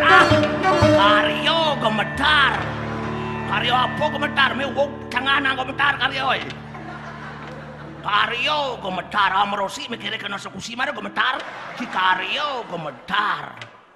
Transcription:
Already playing: tanpura D2 D3
0.00 tanpura A2, sitar D5
0.09 sitar F#4, tabla te
0.20 sitar E4, tabla na
0.30 sitar D4, tabla na, tabla ge
0.41 tanpura D3, sitar D5
0.51 sitar D5
0.61 sitar F#4, tabla te
0.71 sitar E4, tabla na
0.80 tanpura A2, sitar D4, tabla na, tabla ge
1.26 tanpura D3
1.69 tanpura D3
2.14 tanpura D2
2.57 tanpura A2
3.02 tanpura D3
3.47 tanpura D3

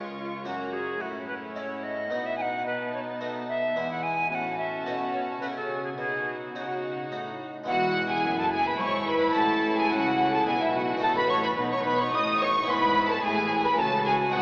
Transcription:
Already playing: harpsichord C#2 G#3 C#4 F4, cello section C#2, viola section C#4, violin section F4 C#6
0.18 recorder F4
0.45 harpsichord F#2 A#3 C#4 F#4, cello section F#2, recorder F#4, violin section F#4 A#5
0.73 recorder G#4
1.00 harpsichord A2, cello section A2, viola section C#4, violin section E4 F#5, recorder F#4
1.28 recorder B4
1.55 harpsichord C#4 E4, recorder C#5 D#5
1.83 recorder D#5
2.11 harpsichord B2 B3 D#4, cello section B2, viola section B3, violin section D#4
2.26 recorder E5
2.37 recorder G#5
2.41 recorder F#5
2.66 recorder B4, violin section A5
2.94 recorder C#5
3.20 harpsichord A3 B3 D#4, recorder D#5
3.49 recorder E5
3.76 harpsichord E2 G#3 B3 E4, cello section E2, violin section E4 G#5
3.92 recorder F#5
4.03 recorder G#5
4.31 cello section A2, harpsichord A2, viola section C#4, violin section F#4 A5, recorder G#5
4.35 recorder F#5
4.58 recorder E5
4.86 harpsichord B2 A3 C#4 F#4, cello section B2, recorder D#5
5.14 recorder C#5
5.40 harpsichord C#3 A3 C#4 F#4, cello section C#3, recorder B4, violin section G#5
5.55 recorder A4
5.84 recorder G#4
5.98 harpsichord B2, cello section B2, viola section D#4, violin section F#4 F#5, recorder G#4
6.56 harpsichord C#3 D#4 F#4, cello section C#3, viola section D#4, violin section F#4 F#5, recorder F#4
7.12 harpsichord A2 D#4 F#4, cello section A2
7.64 harpsichord G#3 B3 E4, recorder F#5
7.68 double bass section E1, harpsichord E2, cello section E2, viola section E4, violin section F#4 F#5
8.11 violin section G#4 G#5, recorder G#5
8.24 double bass section F#1, cello section F#2, harpsichord F#2
8.37 violin section A4 A5, recorder A5
8.52 violin section G#4 G#5, recorder G#5
8.65 violin section B4 B5, recorder B5
8.79 double bass section G#1, cello section G#2, harpsichord G#2, violin section C#5 C#6, recorder C#6
9.07 violin section B4 B5, recorder B5
9.33 double bass section A1, cello section A2, harpsichord A2 C#4 F#4, violin section A4 A5, recorder A5
9.78 violin section G#4 G#5, recorder G#5
9.91 double bass section C#2, harpsichord C#3, cello section C#3, violin section F#4 F#5, recorder G#5
9.97 recorder F#5
10.32 violin section A4 A5, recorder A5
10.46 double bass section B1, harpsichord B2, cello section B2, violin section G#4 G#5, recorder G#5
10.60 violin section E4 E5, recorder E5
10.74 violin section F#4 F#5, recorder F#5
10.97 harpsichord B3 D#4 F#4
11.02 double bass section A1, harpsichord A2, cello section A2, viola section F#4, violin section A4 A5, recorder A5
11.15 violin section B4 B5, recorder B5
11.29 violin section C#5 C#6, recorder C#6
11.44 violin section B4 B5, recorder B5
11.58 double bass section B1, harpsichord B2, cello section B2, viola section D#4
11.71 violin section C#5 C#6, recorder C#6
11.84 violin section B4 B5, recorder B5
11.99 violin section C#5 C#6, recorder C#6
12.12 double bass section A1, harpsichord A2, cello section A2, violin section D#5 D#6, recorder D#6
12.40 violin section C#5 C#6, recorder C#6
12.63 harpsichord B3 E4 G#4
12.67 double bass section G#1, harpsichord G#2, cello section G#2, viola section E4, violin section B4 B5, recorder C6
12.75 recorder B5
13.09 violin section A4 A5, recorder A5
13.21 double bass section A1, harpsichord A2, cello section A2, viola section E4, violin section G#4 G#5, recorder G#5
13.63 violin section B4 B5, recorder B5
13.78 double bass section C#2, harpsichord C#3, cello section C#3, viola section F#4, violin section A4 A5, recorder A5 A#5
14.05 violin section G#4 G#5, recorder G#5
14.29 harpsichord G#3 D#4 G#4, violin section F#4 F#5, recorder F#5
14.33 double bass section C2, harpsichord C3, cello section C3

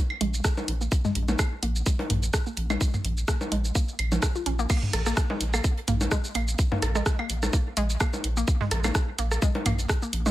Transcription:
0.10 high woodblock
0.21 analog synth bass A#1, synth arpeggio sound G#3, closed hi-hat
0.34 closed hi-hat, shaker
0.44 synth arpeggio sound A#3, kick, cross-stick, snare, closed hi-hat, shaker
0.57 low bongo, shaker
0.68 analog synth bass A#1, closed hi-hat
0.81 synth arpeggio sound A#3, shaker
0.92 kick, closed hi-hat, shaker
1.05 synth arpeggio sound G#3, snare, mid tom, shaker
1.15 analog synth bass A#1, closed hi-hat
1.28 synth arpeggio sound A#3, snare, low bongo, shaker
1.39 kick, cross-stick, snare, closed hi-hat, high woodblock, shaker
1.63 analog synth bass A#1, synth arpeggio sound A#3, closed hi-hat
1.76 shaker
1.86 synth arpeggio sound G#3, kick, closed hi-hat, shaker
1.99 closed hi-hat, low bongo
2.10 analog synth bass A#1, synth arpeggio sound A#3, closed hi-hat, mid tom
2.22 closed hi-hat, shaker
2.33 kick, cross-stick, snare, closed hi-hat, shaker
2.47 synth arpeggio sound A#3, shaker
2.57 analog synth bass A#1, closed hi-hat
2.70 synth arpeggio sound G#3, low bongo, high woodblock, shaker
2.81 kick, closed hi-hat, shaker
2.94 synth arpeggio sound A#3, mid tom, shaker
3.04 analog synth bass A#1, closed hi-hat
3.17 shaker
3.28 synth arpeggio sound A#3, kick, cross-stick, snare, closed hi-hat, shaker
3.41 low bongo, shaker
3.52 analog synth bass A#1, synth arpeggio sound G#3, closed hi-hat
3.65 shaker
3.75 synth arpeggio sound A#3, kick, closed hi-hat, shaker
3.88 shaker
3.99 analog synth bass A#1, closed hi-hat, high woodblock
4.12 synth arpeggio sound F3, closed hi-hat, low bongo, shaker
4.22 kick, cross-stick, snare, closed hi-hat, shaker
4.35 synth arpeggio sound F4, shaker
4.46 analog synth bass A#1, synth arpeggio sound C#4, closed hi-hat
4.59 synth arpeggio sound A#3, shaker
4.70 synth arpeggio sound A#3, kick, closed hi-hat, crash, high woodblock, shaker
4.82 snare, mid tom
4.93 analog synth bass A#1, cross-stick, closed hi-hat, shaker
5.06 synth arpeggio sound A#3, cross-stick, snare, shaker
5.16 kick, cross-stick, snare, closed hi-hat, shaker
5.30 synth arpeggio sound G#3, low bongo
5.41 analog synth bass A#1, closed hi-hat, shaker
5.54 synth arpeggio sound A#3, cross-stick, high woodblock, shaker
5.64 kick, closed hi-hat, shaker
5.77 closed hi-hat
5.88 analog synth bass A#1, synth arpeggio sound A#3, closed hi-hat, mid tom, shaker
6.01 closed hi-hat, low bongo, shaker
6.11 synth arpeggio sound G#3, kick, cross-stick, snare, closed hi-hat, shaker
6.24 shaker
6.34 analog synth bass A#1, synth arpeggio sound A#3, closed hi-hat, high woodblock
6.48 shaker
6.58 kick, closed hi-hat, shaker
6.72 synth arpeggio sound A#3, mid tom, low bongo
6.82 analog synth bass A#1, cross-stick, closed hi-hat, shaker
6.95 synth arpeggio sound G#3, cross-stick, shaker
7.06 kick, cross-stick, snare, closed hi-hat, shaker
7.19 synth arpeggio sound A#3, high woodblock
7.30 analog synth bass A#1, closed hi-hat, shaker
7.43 cross-stick, low bongo, shaker
7.53 synth arpeggio sound A#3, kick, closed hi-hat, shaker
7.77 analog synth bass A#1, synth arpeggio sound G#3, closed hi-hat, shaker
7.90 closed hi-hat, shaker
8.00 synth arpeggio sound A#3, kick, cross-stick, snare, closed hi-hat, high woodblock, shaker
8.13 low bongo, shaker
8.24 analog synth bass A#1, closed hi-hat
8.37 synth arpeggio sound A#3, shaker
8.47 kick, closed hi-hat, shaker
8.61 synth arpeggio sound G#3, snare, mid tom
8.71 analog synth bass A#1, cross-stick, closed hi-hat, shaker
8.84 synth arpeggio sound A#3, cross-stick, snare, low bongo, high woodblock, shaker
8.95 kick, cross-stick, snare, closed hi-hat, shaker
9.18 analog synth bass A#1, synth arpeggio sound A#3, closed hi-hat, shaker
9.31 cross-stick, shaker
9.42 synth arpeggio sound G#3, kick, closed hi-hat, shaker
9.55 closed hi-hat, low bongo
9.65 analog synth bass A#1, synth arpeggio sound A#3, closed hi-hat, mid tom, high woodblock, shaker
9.79 closed hi-hat, shaker
9.88 kick, cross-stick, snare, closed hi-hat, shaker
10.02 synth arpeggio sound A#3, shaker
10.13 analog synth bass A#1, closed hi-hat
10.26 synth arpeggio sound G#3, low bongo, shaker

